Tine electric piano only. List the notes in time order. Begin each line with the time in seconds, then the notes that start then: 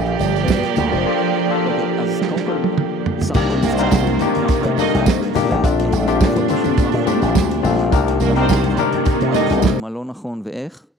Already playing: A#3 D4 F4 A4
0.91 A#3 D4 F4 C5
1.05 A#3 D4 F4 A4
1.49 A#3 D4 F4 A4
2.48 A#3 D4 F4 A4
3.35 A#3 D4 D#4 G4
3.78 A#3 D4 D#4 A#4
4.21 A#3 D4 D#4 G4
4.78 A#3 D4 D#4 A4
5.34 A#3 D4 D#4 G4
5.64 C4 D4 F4 A4
6.07 C4 D4 F4 G4
6.49 C4 D4 F4 A4
7.06 C4 D4 F4 G4
7.63 C4 D4 F4 A4
7.91 D4 D#4 G4 A#4
8.36 D4 D#4 G4 A#4
8.78 D4 D#4 G4 A#4
9.35 D4 D#4 G4 A4